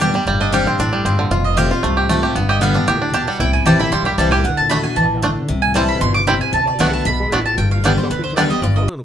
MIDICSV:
0, 0, Header, 1, 5, 480
1, 0, Start_track
1, 0, Tempo, 261324
1, 490, Time_signature, 4, 2, 24, 8
1, 16333, End_track
2, 0, Start_track
2, 0, Title_t, "Mandolin"
2, 0, Program_c, 0, 25
2, 0, Note_on_c, 0, 79, 92
2, 425, Note_off_c, 0, 79, 0
2, 744, Note_on_c, 0, 75, 103
2, 966, Note_off_c, 0, 75, 0
2, 970, Note_on_c, 0, 77, 101
2, 1417, Note_off_c, 0, 77, 0
2, 2653, Note_on_c, 0, 75, 93
2, 2880, Note_off_c, 0, 75, 0
2, 2883, Note_on_c, 0, 77, 102
2, 3333, Note_off_c, 0, 77, 0
2, 4574, Note_on_c, 0, 75, 101
2, 4800, Note_off_c, 0, 75, 0
2, 4809, Note_on_c, 0, 77, 96
2, 5255, Note_off_c, 0, 77, 0
2, 5760, Note_on_c, 0, 81, 88
2, 6006, Note_off_c, 0, 81, 0
2, 6015, Note_on_c, 0, 78, 99
2, 6240, Note_off_c, 0, 78, 0
2, 6250, Note_on_c, 0, 79, 99
2, 6482, Note_off_c, 0, 79, 0
2, 6489, Note_on_c, 0, 80, 106
2, 6712, Note_off_c, 0, 80, 0
2, 6720, Note_on_c, 0, 81, 96
2, 6961, Note_off_c, 0, 81, 0
2, 6968, Note_on_c, 0, 83, 104
2, 7189, Note_off_c, 0, 83, 0
2, 7197, Note_on_c, 0, 84, 123
2, 7435, Note_off_c, 0, 84, 0
2, 7442, Note_on_c, 0, 83, 109
2, 7672, Note_off_c, 0, 83, 0
2, 7682, Note_on_c, 0, 81, 79
2, 7910, Note_off_c, 0, 81, 0
2, 7918, Note_on_c, 0, 80, 94
2, 8149, Note_off_c, 0, 80, 0
2, 8154, Note_on_c, 0, 78, 92
2, 8400, Note_on_c, 0, 81, 108
2, 8402, Note_off_c, 0, 78, 0
2, 8616, Note_off_c, 0, 81, 0
2, 8624, Note_on_c, 0, 83, 109
2, 8872, Note_off_c, 0, 83, 0
2, 8880, Note_on_c, 0, 80, 96
2, 9109, Note_off_c, 0, 80, 0
2, 9116, Note_on_c, 0, 81, 99
2, 9269, Note_off_c, 0, 81, 0
2, 10322, Note_on_c, 0, 80, 112
2, 10548, Note_off_c, 0, 80, 0
2, 10555, Note_on_c, 0, 81, 98
2, 10802, Note_off_c, 0, 81, 0
2, 10810, Note_on_c, 0, 83, 104
2, 11034, Note_off_c, 0, 83, 0
2, 11042, Note_on_c, 0, 84, 108
2, 11277, Note_off_c, 0, 84, 0
2, 11284, Note_on_c, 0, 86, 119
2, 11513, Note_off_c, 0, 86, 0
2, 11523, Note_on_c, 0, 83, 99
2, 11765, Note_off_c, 0, 83, 0
2, 11772, Note_on_c, 0, 80, 103
2, 11997, Note_off_c, 0, 80, 0
2, 12004, Note_on_c, 0, 81, 104
2, 12247, Note_off_c, 0, 81, 0
2, 12258, Note_on_c, 0, 74, 81
2, 12480, Note_off_c, 0, 74, 0
2, 12489, Note_on_c, 0, 78, 98
2, 12729, Note_off_c, 0, 78, 0
2, 12737, Note_on_c, 0, 81, 103
2, 12960, Note_off_c, 0, 81, 0
2, 12971, Note_on_c, 0, 83, 119
2, 13649, Note_off_c, 0, 83, 0
2, 13693, Note_on_c, 0, 81, 95
2, 13909, Note_off_c, 0, 81, 0
2, 13917, Note_on_c, 0, 79, 91
2, 14159, Note_off_c, 0, 79, 0
2, 14166, Note_on_c, 0, 77, 100
2, 14395, Note_off_c, 0, 77, 0
2, 14405, Note_on_c, 0, 74, 87
2, 14646, Note_off_c, 0, 74, 0
2, 14654, Note_on_c, 0, 72, 90
2, 14879, Note_off_c, 0, 72, 0
2, 14887, Note_on_c, 0, 71, 83
2, 15121, Note_off_c, 0, 71, 0
2, 15128, Note_on_c, 0, 72, 101
2, 15351, Note_off_c, 0, 72, 0
2, 15359, Note_on_c, 0, 74, 90
2, 15600, Note_off_c, 0, 74, 0
2, 15607, Note_on_c, 0, 75, 106
2, 15828, Note_off_c, 0, 75, 0
2, 15835, Note_on_c, 0, 74, 88
2, 16081, Note_off_c, 0, 74, 0
2, 16089, Note_on_c, 0, 75, 97
2, 16318, Note_off_c, 0, 75, 0
2, 16333, End_track
3, 0, Start_track
3, 0, Title_t, "Five-string banjo"
3, 0, Program_c, 1, 105
3, 0, Note_on_c, 1, 62, 58
3, 26, Note_on_c, 1, 67, 62
3, 275, Note_on_c, 1, 55, 59
3, 451, Note_off_c, 1, 62, 0
3, 483, Note_off_c, 1, 55, 0
3, 499, Note_off_c, 1, 67, 0
3, 505, Note_on_c, 1, 55, 77
3, 753, Note_on_c, 1, 62, 58
3, 985, Note_on_c, 1, 67, 60
3, 1178, Note_off_c, 1, 55, 0
3, 1235, Note_on_c, 1, 60, 63
3, 1411, Note_off_c, 1, 62, 0
3, 1463, Note_on_c, 1, 62, 71
3, 1658, Note_off_c, 1, 67, 0
3, 1704, Note_on_c, 1, 55, 63
3, 1892, Note_off_c, 1, 60, 0
3, 1932, Note_on_c, 1, 60, 64
3, 2137, Note_off_c, 1, 62, 0
3, 2183, Note_on_c, 1, 50, 63
3, 2367, Note_off_c, 1, 55, 0
3, 2412, Note_off_c, 1, 50, 0
3, 2412, Note_off_c, 1, 60, 0
3, 2413, Note_on_c, 1, 65, 66
3, 2893, Note_on_c, 1, 67, 56
3, 3092, Note_off_c, 1, 65, 0
3, 3143, Note_on_c, 1, 65, 64
3, 3363, Note_on_c, 1, 57, 68
3, 3572, Note_off_c, 1, 67, 0
3, 3618, Note_on_c, 1, 67, 63
3, 3806, Note_off_c, 1, 65, 0
3, 3824, Note_off_c, 1, 57, 0
3, 3846, Note_on_c, 1, 57, 76
3, 4074, Note_off_c, 1, 67, 0
3, 4096, Note_on_c, 1, 67, 60
3, 4326, Note_on_c, 1, 59, 62
3, 4328, Note_off_c, 1, 57, 0
3, 4328, Note_off_c, 1, 67, 0
3, 4576, Note_on_c, 1, 67, 61
3, 4784, Note_off_c, 1, 59, 0
3, 4806, Note_on_c, 1, 59, 62
3, 5056, Note_on_c, 1, 62, 61
3, 5241, Note_off_c, 1, 67, 0
3, 5288, Note_on_c, 1, 67, 67
3, 5487, Note_off_c, 1, 59, 0
3, 5519, Note_off_c, 1, 62, 0
3, 5541, Note_on_c, 1, 62, 66
3, 5750, Note_off_c, 1, 67, 0
3, 5773, Note_on_c, 1, 67, 61
3, 6024, Note_on_c, 1, 55, 61
3, 6203, Note_off_c, 1, 62, 0
3, 6246, Note_on_c, 1, 64, 61
3, 6250, Note_off_c, 1, 67, 0
3, 6251, Note_off_c, 1, 55, 0
3, 6732, Note_on_c, 1, 67, 59
3, 6926, Note_off_c, 1, 64, 0
3, 6988, Note_on_c, 1, 64, 60
3, 7211, Note_on_c, 1, 55, 65
3, 7409, Note_off_c, 1, 67, 0
3, 7461, Note_on_c, 1, 67, 64
3, 7645, Note_off_c, 1, 64, 0
3, 7660, Note_off_c, 1, 55, 0
3, 7682, Note_on_c, 1, 55, 69
3, 7913, Note_off_c, 1, 67, 0
3, 7935, Note_on_c, 1, 67, 65
3, 8164, Note_off_c, 1, 55, 0
3, 8165, Note_off_c, 1, 67, 0
3, 8652, Note_on_c, 1, 57, 65
3, 8658, Note_on_c, 1, 62, 69
3, 8695, Note_off_c, 1, 62, 0
3, 8759, Note_off_c, 1, 57, 0
3, 9613, Note_on_c, 1, 57, 66
3, 9623, Note_on_c, 1, 62, 66
3, 9660, Note_off_c, 1, 62, 0
3, 9720, Note_off_c, 1, 57, 0
3, 10572, Note_on_c, 1, 55, 65
3, 10586, Note_on_c, 1, 60, 68
3, 10594, Note_on_c, 1, 64, 69
3, 10680, Note_off_c, 1, 55, 0
3, 10684, Note_off_c, 1, 60, 0
3, 10684, Note_off_c, 1, 64, 0
3, 11526, Note_on_c, 1, 55, 73
3, 11538, Note_on_c, 1, 60, 69
3, 11545, Note_on_c, 1, 64, 64
3, 11636, Note_off_c, 1, 55, 0
3, 11639, Note_off_c, 1, 60, 0
3, 11645, Note_off_c, 1, 64, 0
3, 12496, Note_on_c, 1, 57, 61
3, 12508, Note_on_c, 1, 59, 68
3, 12508, Note_on_c, 1, 62, 70
3, 12602, Note_off_c, 1, 57, 0
3, 12605, Note_off_c, 1, 59, 0
3, 12607, Note_off_c, 1, 62, 0
3, 13453, Note_on_c, 1, 57, 68
3, 13466, Note_on_c, 1, 59, 69
3, 13475, Note_on_c, 1, 62, 65
3, 13562, Note_off_c, 1, 57, 0
3, 13565, Note_off_c, 1, 59, 0
3, 13566, Note_off_c, 1, 62, 0
3, 14425, Note_on_c, 1, 55, 68
3, 14433, Note_on_c, 1, 59, 70
3, 14438, Note_on_c, 1, 62, 66
3, 14528, Note_off_c, 1, 55, 0
3, 14528, Note_off_c, 1, 59, 0
3, 14533, Note_off_c, 1, 62, 0
3, 15376, Note_on_c, 1, 55, 68
3, 15389, Note_on_c, 1, 59, 67
3, 15390, Note_on_c, 1, 62, 66
3, 15484, Note_off_c, 1, 55, 0
3, 15487, Note_off_c, 1, 59, 0
3, 15490, Note_off_c, 1, 62, 0
3, 16333, End_track
4, 0, Start_track
4, 0, Title_t, "Steel-string acoustic guitar"
4, 0, Program_c, 2, 25
4, 0, Note_on_c, 2, 50, 87
4, 12, Note_on_c, 2, 55, 96
4, 25, Note_on_c, 2, 59, 97
4, 33, Note_on_c, 2, 67, 109
4, 234, Note_off_c, 2, 67, 0
4, 245, Note_off_c, 2, 50, 0
4, 251, Note_off_c, 2, 55, 0
4, 256, Note_on_c, 2, 67, 68
4, 258, Note_off_c, 2, 59, 0
4, 291, Note_on_c, 2, 59, 49
4, 479, Note_off_c, 2, 67, 0
4, 491, Note_on_c, 2, 43, 82
4, 497, Note_off_c, 2, 59, 0
4, 962, Note_on_c, 2, 55, 93
4, 969, Note_on_c, 2, 60, 100
4, 985, Note_on_c, 2, 62, 101
4, 992, Note_on_c, 2, 67, 113
4, 1203, Note_off_c, 2, 67, 0
4, 1207, Note_off_c, 2, 55, 0
4, 1210, Note_off_c, 2, 60, 0
4, 1218, Note_off_c, 2, 62, 0
4, 1225, Note_on_c, 2, 67, 64
4, 1259, Note_on_c, 2, 62, 57
4, 1405, Note_off_c, 2, 43, 0
4, 1444, Note_off_c, 2, 67, 0
4, 1461, Note_off_c, 2, 62, 0
4, 1464, Note_on_c, 2, 45, 89
4, 1915, Note_off_c, 2, 45, 0
4, 1942, Note_on_c, 2, 43, 90
4, 2394, Note_off_c, 2, 43, 0
4, 2407, Note_on_c, 2, 41, 86
4, 2880, Note_on_c, 2, 53, 107
4, 2891, Note_on_c, 2, 57, 109
4, 2906, Note_on_c, 2, 60, 115
4, 2920, Note_on_c, 2, 65, 110
4, 3115, Note_off_c, 2, 65, 0
4, 3125, Note_off_c, 2, 53, 0
4, 3131, Note_off_c, 2, 57, 0
4, 3137, Note_on_c, 2, 65, 67
4, 3138, Note_off_c, 2, 60, 0
4, 3177, Note_on_c, 2, 60, 56
4, 3323, Note_off_c, 2, 41, 0
4, 3360, Note_off_c, 2, 65, 0
4, 3378, Note_on_c, 2, 48, 86
4, 3380, Note_off_c, 2, 60, 0
4, 3847, Note_on_c, 2, 53, 89
4, 3859, Note_on_c, 2, 57, 96
4, 3876, Note_on_c, 2, 60, 91
4, 3883, Note_on_c, 2, 65, 98
4, 4073, Note_off_c, 2, 65, 0
4, 4089, Note_off_c, 2, 53, 0
4, 4095, Note_off_c, 2, 57, 0
4, 4095, Note_on_c, 2, 65, 61
4, 4103, Note_off_c, 2, 60, 0
4, 4128, Note_on_c, 2, 60, 59
4, 4288, Note_off_c, 2, 48, 0
4, 4318, Note_off_c, 2, 65, 0
4, 4332, Note_on_c, 2, 43, 94
4, 4335, Note_off_c, 2, 60, 0
4, 4795, Note_on_c, 2, 50, 99
4, 4809, Note_on_c, 2, 55, 105
4, 4824, Note_on_c, 2, 59, 103
4, 4832, Note_on_c, 2, 67, 117
4, 5015, Note_off_c, 2, 67, 0
4, 5037, Note_on_c, 2, 67, 66
4, 5042, Note_off_c, 2, 50, 0
4, 5049, Note_off_c, 2, 55, 0
4, 5050, Note_off_c, 2, 59, 0
4, 5072, Note_on_c, 2, 59, 54
4, 5244, Note_off_c, 2, 43, 0
4, 5269, Note_off_c, 2, 67, 0
4, 5284, Note_on_c, 2, 45, 90
4, 5286, Note_off_c, 2, 59, 0
4, 5743, Note_off_c, 2, 45, 0
4, 5758, Note_on_c, 2, 47, 91
4, 6220, Note_off_c, 2, 47, 0
4, 6249, Note_on_c, 2, 48, 88
4, 6714, Note_on_c, 2, 52, 105
4, 6729, Note_on_c, 2, 55, 105
4, 6738, Note_on_c, 2, 60, 100
4, 6744, Note_on_c, 2, 64, 115
4, 6949, Note_off_c, 2, 64, 0
4, 6960, Note_off_c, 2, 52, 0
4, 6968, Note_off_c, 2, 55, 0
4, 6971, Note_on_c, 2, 64, 68
4, 6972, Note_off_c, 2, 60, 0
4, 7006, Note_on_c, 2, 60, 54
4, 7161, Note_off_c, 2, 48, 0
4, 7195, Note_off_c, 2, 64, 0
4, 7207, Note_on_c, 2, 43, 88
4, 7212, Note_off_c, 2, 60, 0
4, 7674, Note_on_c, 2, 52, 86
4, 7695, Note_on_c, 2, 55, 98
4, 7701, Note_on_c, 2, 60, 94
4, 7719, Note_on_c, 2, 64, 90
4, 7904, Note_off_c, 2, 64, 0
4, 7920, Note_off_c, 2, 52, 0
4, 7927, Note_on_c, 2, 64, 65
4, 7930, Note_off_c, 2, 55, 0
4, 7933, Note_off_c, 2, 60, 0
4, 7962, Note_on_c, 2, 60, 54
4, 8120, Note_off_c, 2, 43, 0
4, 8152, Note_off_c, 2, 64, 0
4, 8168, Note_on_c, 2, 50, 87
4, 8170, Note_off_c, 2, 60, 0
4, 8601, Note_off_c, 2, 50, 0
4, 8623, Note_on_c, 2, 50, 92
4, 8635, Note_on_c, 2, 57, 100
4, 8646, Note_on_c, 2, 62, 100
4, 8658, Note_on_c, 2, 66, 108
4, 8854, Note_off_c, 2, 66, 0
4, 8874, Note_off_c, 2, 50, 0
4, 8876, Note_on_c, 2, 66, 66
4, 8880, Note_off_c, 2, 57, 0
4, 8885, Note_off_c, 2, 62, 0
4, 8918, Note_on_c, 2, 62, 51
4, 9106, Note_off_c, 2, 66, 0
4, 9112, Note_on_c, 2, 52, 89
4, 9127, Note_off_c, 2, 62, 0
4, 9575, Note_off_c, 2, 52, 0
4, 9595, Note_on_c, 2, 50, 91
4, 10057, Note_off_c, 2, 50, 0
4, 10074, Note_on_c, 2, 48, 91
4, 10545, Note_on_c, 2, 52, 94
4, 10565, Note_on_c, 2, 55, 92
4, 10575, Note_on_c, 2, 60, 98
4, 10583, Note_on_c, 2, 64, 109
4, 10993, Note_off_c, 2, 48, 0
4, 11012, Note_off_c, 2, 52, 0
4, 11022, Note_off_c, 2, 55, 0
4, 11027, Note_off_c, 2, 60, 0
4, 11031, Note_off_c, 2, 64, 0
4, 11038, Note_on_c, 2, 47, 91
4, 11499, Note_off_c, 2, 47, 0
4, 11517, Note_on_c, 2, 48, 90
4, 11978, Note_off_c, 2, 48, 0
4, 11989, Note_on_c, 2, 50, 85
4, 12444, Note_off_c, 2, 50, 0
4, 12466, Note_on_c, 2, 50, 93
4, 12477, Note_on_c, 2, 57, 110
4, 12487, Note_on_c, 2, 59, 110
4, 12498, Note_on_c, 2, 66, 102
4, 12933, Note_off_c, 2, 50, 0
4, 12939, Note_off_c, 2, 57, 0
4, 12944, Note_off_c, 2, 59, 0
4, 12949, Note_off_c, 2, 66, 0
4, 12954, Note_on_c, 2, 47, 95
4, 13418, Note_off_c, 2, 47, 0
4, 13449, Note_on_c, 2, 45, 88
4, 13905, Note_off_c, 2, 45, 0
4, 13921, Note_on_c, 2, 43, 89
4, 14395, Note_on_c, 2, 50, 104
4, 14413, Note_on_c, 2, 55, 92
4, 14416, Note_on_c, 2, 59, 104
4, 14428, Note_on_c, 2, 67, 100
4, 14625, Note_off_c, 2, 67, 0
4, 14642, Note_off_c, 2, 50, 0
4, 14647, Note_on_c, 2, 67, 59
4, 14651, Note_off_c, 2, 55, 0
4, 14653, Note_off_c, 2, 59, 0
4, 14679, Note_on_c, 2, 59, 54
4, 14840, Note_off_c, 2, 43, 0
4, 14874, Note_off_c, 2, 67, 0
4, 14890, Note_off_c, 2, 59, 0
4, 14892, Note_on_c, 2, 50, 92
4, 15350, Note_off_c, 2, 50, 0
4, 15372, Note_on_c, 2, 50, 81
4, 15382, Note_on_c, 2, 55, 89
4, 15399, Note_on_c, 2, 59, 97
4, 15408, Note_on_c, 2, 67, 102
4, 15598, Note_off_c, 2, 67, 0
4, 15611, Note_off_c, 2, 50, 0
4, 15616, Note_off_c, 2, 55, 0
4, 15620, Note_on_c, 2, 67, 66
4, 15625, Note_off_c, 2, 59, 0
4, 15656, Note_on_c, 2, 59, 51
4, 15841, Note_off_c, 2, 67, 0
4, 15859, Note_off_c, 2, 59, 0
4, 15859, Note_on_c, 2, 43, 90
4, 16333, Note_off_c, 2, 43, 0
4, 16333, End_track
5, 0, Start_track
5, 0, Title_t, "Upright bass"
5, 0, Program_c, 3, 32
5, 0, Note_on_c, 3, 38, 91
5, 235, Note_off_c, 3, 38, 0
5, 486, Note_on_c, 3, 31, 95
5, 1197, Note_off_c, 3, 31, 0
5, 1448, Note_on_c, 3, 33, 91
5, 1857, Note_off_c, 3, 33, 0
5, 1926, Note_on_c, 3, 31, 88
5, 2337, Note_off_c, 3, 31, 0
5, 2400, Note_on_c, 3, 29, 95
5, 3113, Note_off_c, 3, 29, 0
5, 3367, Note_on_c, 3, 36, 94
5, 4077, Note_off_c, 3, 36, 0
5, 4321, Note_on_c, 3, 31, 99
5, 5033, Note_off_c, 3, 31, 0
5, 5284, Note_on_c, 3, 38, 97
5, 5994, Note_off_c, 3, 38, 0
5, 6237, Note_on_c, 3, 36, 99
5, 6595, Note_off_c, 3, 36, 0
5, 6718, Note_on_c, 3, 33, 95
5, 7130, Note_off_c, 3, 33, 0
5, 7201, Note_on_c, 3, 35, 97
5, 7611, Note_off_c, 3, 35, 0
5, 7678, Note_on_c, 3, 36, 94
5, 8089, Note_off_c, 3, 36, 0
5, 8154, Note_on_c, 3, 38, 99
5, 8867, Note_off_c, 3, 38, 0
5, 9119, Note_on_c, 3, 33, 85
5, 9830, Note_off_c, 3, 33, 0
5, 10082, Note_on_c, 3, 36, 95
5, 10792, Note_off_c, 3, 36, 0
5, 11038, Note_on_c, 3, 31, 96
5, 11750, Note_off_c, 3, 31, 0
5, 11989, Note_on_c, 3, 38, 89
5, 12350, Note_off_c, 3, 38, 0
5, 12476, Note_on_c, 3, 36, 82
5, 12888, Note_off_c, 3, 36, 0
5, 12956, Note_on_c, 3, 35, 95
5, 13369, Note_off_c, 3, 35, 0
5, 13434, Note_on_c, 3, 33, 81
5, 13848, Note_off_c, 3, 33, 0
5, 13915, Note_on_c, 3, 31, 101
5, 14629, Note_off_c, 3, 31, 0
5, 14878, Note_on_c, 3, 38, 93
5, 15592, Note_off_c, 3, 38, 0
5, 15829, Note_on_c, 3, 31, 101
5, 16333, Note_off_c, 3, 31, 0
5, 16333, End_track
0, 0, End_of_file